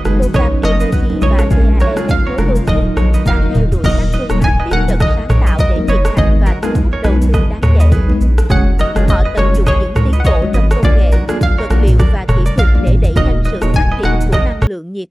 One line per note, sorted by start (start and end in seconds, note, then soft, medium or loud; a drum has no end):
0.00 0.32 D#3 medium
0.00 0.33 G#3 medium
0.00 1.20 B3 medium
0.00 0.33 F#4 medium
0.00 0.31 D#5 loud
0.05 0.27 F#1 loud
0.05 0.25 G#3 medium
0.05 0.25 D#4 medium
0.05 0.25 F#4 medium
0.05 0.17 G#4 medium
0.05 0.25 B4 medium
0.05 0.17 B4 medium
0.05 cross-stick medium
0.05 high conga medium
0.05 shaker medium
0.22 high conga medium
0.22 shaker medium
0.34 0.56 B1 loud
0.34 2.65 C#3 medium
0.34 1.03 F#3 medium
0.34 1.21 F#3 medium
0.34 1.03 C#4 medium
0.34 1.21 D#4 medium
0.34 1.03 D#4 medium
0.34 1.03 B4 loud
0.34 0.46 B4 medium
0.34 0.65 C#5 medium
0.34 0.46 D#5 medium
0.34 kick loud
0.34 cross-stick medium
0.34 low conga medium
0.34 shaker medium
0.63 0.85 F#1 medium
0.63 0.75 A#4 medium
0.63 0.75 C#5 medium
0.63 1.24 D#5 loud
0.63 cross-stick medium
0.63 high conga medium
0.63 shaker medium
0.80 0.89 B4 medium
0.80 0.89 D#5 medium
0.80 shaker medium
0.92 1.05 F#4 medium
0.92 1.04 B4 medium
0.92 kick medium
0.92 shaker medium
1.09 1.26 F#3 medium
1.09 1.20 C#4 medium
1.09 1.26 D#4 medium
1.09 1.26 B4 medium
1.09 high conga medium
1.21 1.43 A#1 loud
1.21 1.49 G#3 medium
1.21 2.66 G#3 medium
1.21 3.81 A#3 medium
1.21 1.49 C#4 medium
1.21 1.49 F4 medium
1.21 3.81 F4 medium
1.21 1.49 A#4 loud
1.21 1.34 A#4 medium
1.21 1.77 C#5 medium
1.21 1.33 D#5 medium
1.21 low conga medium
1.21 shaker soft
1.39 1.48 A#4 medium
1.39 1.47 C#5 medium
1.39 cross-stick loud
1.39 shaker medium
1.50 1.84 A#1 loud
1.50 1.71 G#3 medium
1.50 1.71 C#4 medium
1.50 1.71 F4 medium
1.50 1.63 F4 medium
1.50 1.62 G#4 medium
1.50 1.71 A#4 medium
1.50 kick loud
1.50 swell medium
1.50 low conga medium
1.50 shaker medium
1.80 1.92 F#4 medium
1.80 1.92 A#4 medium
1.80 2.11 C#5 medium
1.80 high conga medium
1.80 shaker medium
1.96 2.13 G#3 medium
1.96 2.13 C#4 medium
1.96 2.13 F4 medium
1.96 2.06 F4 medium
1.96 2.05 G#4 medium
1.96 2.13 A#4 medium
1.96 cross-stick medium
1.96 high conga medium
1.96 shaker medium
2.09 2.70 F5 medium
2.09 kick medium
2.09 shaker medium
2.27 2.35 A#4 medium
2.27 2.35 C#5 medium
2.38 2.59 F1 medium
2.38 2.58 G#3 medium
2.38 2.58 C#4 medium
2.38 2.58 F4 medium
2.38 2.51 F#4 medium
2.38 2.58 A#4 medium
2.38 2.50 A#4 medium
2.38 cross-stick medium
2.38 high conga medium
2.38 shaker medium
2.55 high conga medium
2.55 shaker medium
2.67 2.89 D#1 loud
2.67 3.83 D#3 medium
2.67 3.36 F#3 medium
2.67 3.83 F#3 medium
2.67 3.36 D#4 medium
2.67 3.36 F4 medium
2.67 3.36 A#4 loud
2.67 2.80 A#4 medium
2.67 2.79 D#5 medium
2.67 3.52 D#5 medium
2.67 kick loud
2.67 cross-stick medium
2.67 low conga medium
2.67 shaker medium
2.85 high conga medium
2.97 3.18 A#1 medium
2.97 3.09 A#4 medium
2.97 3.08 C#5 medium
2.97 cross-stick medium
2.97 high conga medium
2.97 shaker medium
3.14 3.23 B4 medium
3.14 3.22 D#5 medium
3.14 shaker medium
3.26 3.47 F#1 medium
3.26 3.46 F#4 medium
3.26 3.46 A#4 medium
3.26 3.81 F5 medium
3.26 kick medium
3.26 high tom medium
3.26 shaker medium
3.42 3.59 F#3 medium
3.42 3.59 D#4 medium
3.42 3.59 F4 medium
3.42 3.59 A#4 medium
3.42 high conga medium
3.55 3.76 D#1 medium
3.55 mid tom medium
3.55 low conga medium
3.55 shaker soft
3.72 floor tom medium
3.72 shaker medium
3.84 4.17 D#1 loud
3.84 4.04 F#3 medium
3.84 4.04 A#3 medium
3.84 4.04 D#4 medium
3.84 3.96 F#4 medium
3.84 4.04 A#4 loud
3.84 3.96 A#4 medium
3.84 4.45 D#5 loud
3.84 kick loud
3.84 crash medium
3.84 low conga medium
3.84 shaker medium
4.13 4.25 B4 medium
4.13 4.25 D#5 medium
4.13 high conga medium
4.13 shaker medium
4.29 4.60 D#1 medium
4.29 4.46 F#3 medium
4.29 4.46 A#3 medium
4.29 4.46 D#4 medium
4.29 4.46 A#4 medium
4.29 4.39 A#4 medium
4.29 4.38 C#5 medium
4.29 cross-stick medium
4.29 high conga medium
4.29 shaker medium
4.42 4.70 G#5 loud
4.42 kick medium
4.42 shaker medium
4.60 4.68 B4 medium
4.60 4.68 D#5 medium
4.71 5.05 D#1 medium
4.71 4.91 F#3 medium
4.71 4.91 A#3 medium
4.71 4.91 D#4 medium
4.71 4.83 F#4 medium
4.71 4.91 A#4 medium
4.71 4.83 A#4 medium
4.71 4.99 F#5 loud
4.71 cross-stick medium
4.71 high conga medium
4.71 shaker medium
4.88 high conga medium
4.88 shaker medium
5.00 5.13 A#4 medium
5.00 5.12 D#5 medium
5.00 5.59 D#5 medium
5.00 kick loud
5.00 cross-stick medium
5.00 low conga medium
5.00 shaker medium
5.29 5.51 A#1 loud
5.29 5.42 A#4 medium
5.29 5.41 C#5 medium
5.29 cross-stick medium
5.29 mid tom loud
5.29 high conga medium
5.29 shaker medium
5.47 5.55 B4 medium
5.47 5.55 D#5 medium
5.47 shaker medium
5.59 5.71 F#4 medium
5.59 5.70 A#4 medium
5.59 5.87 D#5 medium
5.59 kick loud
5.59 shaker medium
5.75 5.92 F#3 medium
5.75 5.92 A#3 medium
5.75 5.92 D#4 medium
5.75 5.92 A#4 medium
5.75 high conga medium
5.88 6.09 F#1 loud
5.88 6.00 B4 medium
5.88 6.19 C#5 medium
5.88 5.99 D#5 medium
5.88 shaker soft
6.05 6.14 A#4 medium
6.05 6.13 C#5 medium
6.05 cross-stick loud
6.05 shaker medium
6.17 6.50 G#1 loud
6.17 6.37 G#3 medium
6.17 6.37 B3 medium
6.17 6.37 D#4 medium
6.17 6.29 D#4 medium
6.17 6.29 G#4 medium
6.17 6.37 B4 loud
6.17 7.01 D#5 medium
6.17 kick loud
6.17 low conga medium
6.17 shaker medium
6.46 6.58 F#4 medium
6.46 6.58 A#4 medium
6.46 high conga medium
6.46 shaker medium
6.62 6.79 G#3 medium
6.62 6.79 B3 medium
6.62 6.80 D#4 medium
6.62 6.72 F4 medium
6.62 6.72 G#4 medium
6.62 6.80 B4 medium
6.62 cross-stick medium
6.62 high conga medium
6.62 shaker medium
6.75 kick medium
6.75 shaker medium
6.93 7.01 A#4 medium
6.93 7.01 C#5 medium
7.04 7.38 B1 loud
7.04 7.24 G#3 medium
7.04 7.24 B3 medium
7.04 7.24 D#4 medium
7.04 7.17 G#4 medium
7.04 7.16 B4 medium
7.04 7.25 B4 medium
7.04 cross-stick medium
7.04 high conga medium
7.04 shaker medium
7.22 high conga medium
7.22 shaker medium
7.34 7.46 B4 medium
7.34 7.45 D#5 medium
7.34 kick loud
7.34 cross-stick medium
7.34 low conga medium
7.34 shaker medium
7.63 7.93 D#2 loud
7.63 7.75 A#4 medium
7.63 7.74 C#5 medium
7.63 cross-stick loud
7.63 mid tom loud
7.63 high conga medium
7.63 shaker medium
7.80 7.89 B4 medium
7.80 7.88 D#5 medium
7.80 shaker medium
7.92 8.13 B1 medium
7.92 8.12 G#4 medium
7.92 8.11 B4 medium
7.92 kick loud
7.92 shaker medium
8.08 8.25 G#3 medium
8.08 8.25 B3 medium
8.08 8.25 D#4 medium
8.08 8.25 B4 medium
8.08 high conga medium
8.21 8.42 A#1 medium
8.21 shaker soft
8.38 cross-stick loud
8.38 shaker medium
8.50 8.83 F#1 loud
8.50 8.70 G#3 medium
8.50 8.70 C#4 medium
8.50 8.62 C#4 medium
8.50 8.70 F#4 medium
8.50 8.61 G#4 medium
8.50 8.70 C#5 loud
8.50 8.81 F#5 medium
8.50 kick loud
8.50 low conga medium
8.50 shaker medium
8.79 8.91 F#4 medium
8.79 8.90 A#4 medium
8.79 9.09 D#5 medium
8.79 high conga medium
8.79 shaker medium
8.95 9.26 F#1 loud
8.95 9.12 G#3 medium
8.95 9.12 C#4 medium
8.95 9.05 F4 medium
8.95 9.13 F#4 medium
8.95 9.04 G#4 medium
8.95 9.13 C#5 medium
8.95 cross-stick medium
8.95 high conga medium
8.95 shaker medium
9.08 9.39 D#5 medium
9.08 kick medium
9.08 shaker medium
9.25 9.34 B4 medium
9.25 9.33 D#5 medium
9.37 9.71 F#1 medium
9.37 9.57 G#3 medium
9.37 9.57 C#4 medium
9.37 9.57 F#4 medium
9.37 9.49 A#4 medium
9.37 9.49 C#5 medium
9.37 9.57 C#5 medium
9.37 9.52 C#5 medium
9.37 cross-stick medium
9.37 high conga medium
9.37 shaker medium
9.54 high conga medium
9.54 shaker medium
9.67 9.78 G#4 medium
9.67 10.16 C#5 medium
9.67 9.78 D#5 medium
9.67 kick loud
9.67 cross-stick medium
9.67 low conga medium
9.67 shaker medium
9.95 10.17 C#2 medium
9.95 10.08 A#4 medium
9.95 10.07 C#5 medium
9.95 cross-stick medium
9.95 mid tom loud
9.95 high conga medium
9.95 shaker medium
10.13 10.21 B4 medium
10.13 10.21 D#5 medium
10.13 shaker medium
10.20 10.25 F#5 medium
10.25 10.37 G#4 medium
10.25 10.36 C#5 medium
10.25 10.86 D#5 medium
10.25 kick loud
10.25 shaker medium
10.41 10.58 G#3 medium
10.41 10.58 C#4 medium
10.41 10.58 F#4 medium
10.41 10.58 C#5 medium
10.41 high conga medium
10.54 10.75 G#1 medium
10.54 10.66 B4 medium
10.54 10.65 D#5 medium
10.54 shaker soft
10.71 10.80 A#4 medium
10.71 10.79 C#5 medium
10.71 cross-stick loud
10.71 shaker medium
10.83 11.16 A#1 loud
10.83 11.03 A#3 medium
10.83 11.03 D4 medium
10.83 11.03 F4 medium
10.83 10.95 F4 medium
10.83 10.94 G#4 medium
10.83 11.03 D5 loud
10.83 11.44 D5 loud
10.83 kick loud
10.83 low conga medium
10.83 shaker medium
11.12 11.24 F#4 medium
11.12 11.24 A#4 medium
11.12 high conga medium
11.12 shaker medium
11.28 11.45 A#3 medium
11.28 11.45 D4 medium
11.28 11.45 F4 medium
11.28 11.38 F4 medium
11.28 11.37 G#4 medium
11.28 11.46 D5 medium
11.28 cross-stick loud
11.28 high conga medium
11.28 shaker medium
11.41 12.58 F5 medium
11.41 kick medium
11.41 shaker medium
11.58 11.67 A#4 medium
11.58 11.66 C#5 medium
11.70 12.04 A#1 medium
11.70 11.90 A#3 medium
11.70 11.90 D4 medium
11.70 11.90 F4 medium
11.70 11.82 F#4 medium
11.70 11.82 A#4 medium
11.70 11.90 D5 medium
11.70 cross-stick medium
11.70 high conga medium
11.70 shaker medium
11.87 mid tom loud
11.87 high conga medium
11.87 shaker medium
11.99 12.11 A#4 medium
11.99 12.11 D5 medium
11.99 kick loud
11.99 cross-stick medium
11.99 low conga medium
11.99 shaker medium
12.28 12.50 F1 medium
12.28 12.41 A#4 medium
12.28 12.40 C#5 medium
12.28 cross-stick medium
12.28 mid tom loud
12.28 high conga medium
12.28 shaker medium
12.46 12.54 A#4 medium
12.46 12.54 D5 medium
12.46 shaker medium
12.58 12.79 A#1 medium
12.58 12.78 F4 medium
12.58 12.77 A#4 medium
12.58 13.13 F5 loud
12.58 kick loud
12.58 high tom medium
12.58 shaker medium
12.74 12.91 A#3 medium
12.74 12.91 D4 medium
12.74 12.91 F4 medium
12.74 12.91 D5 medium
12.74 high conga medium
12.87 13.08 G#1 medium
12.87 mid tom medium
12.87 shaker soft
13.04 floor tom medium
13.04 shaker medium
13.16 13.49 D#1 loud
13.16 13.36 A#3 medium
13.16 13.36 D#4 medium
13.16 13.36 F#4 medium
13.16 13.28 F#4 medium
13.16 13.28 A#4 medium
13.16 13.36 D#5 loud
13.16 13.77 D#5 loud
13.16 kick loud
13.16 low conga medium
13.16 shaker medium
13.45 13.57 B4 medium
13.45 13.57 D#5 medium
13.45 high conga medium
13.45 shaker medium
13.61 13.92 D#1 medium
13.61 13.78 A#3 medium
13.61 13.78 D#4 medium
13.61 13.79 F#4 medium
13.61 13.71 A#4 medium
13.61 13.70 C#5 medium
13.61 13.79 D#5 medium
13.61 cross-stick medium
13.61 high conga medium
13.61 shaker medium
13.74 13.89 G#5 loud
13.74 kick medium
13.74 shaker medium
13.92 14.00 B4 medium
13.92 14.00 D#5 medium
14.03 14.37 D#1 medium
14.03 14.23 A#3 medium
14.03 14.23 D#4 medium
14.03 14.23 F#4 medium
14.03 14.15 F#4 medium
14.03 14.15 A#4 medium
14.03 14.23 D#5 medium
14.03 14.34 F#5 loud
14.03 cross-stick medium
14.03 high conga medium
14.03 shaker medium
14.20 high conga medium
14.20 shaker medium
14.33 14.45 A#4 medium
14.33 14.44 D#5 medium
14.33 14.67 D#5 loud
14.33 kick loud
14.33 cross-stick medium
14.33 low conga medium
14.33 shaker medium
14.61 14.67 A#1 loud
14.61 14.67 A#4 medium
14.61 14.67 C#5 medium
14.61 cross-stick loud
14.61 mid tom loud
14.61 high conga medium
14.61 shaker medium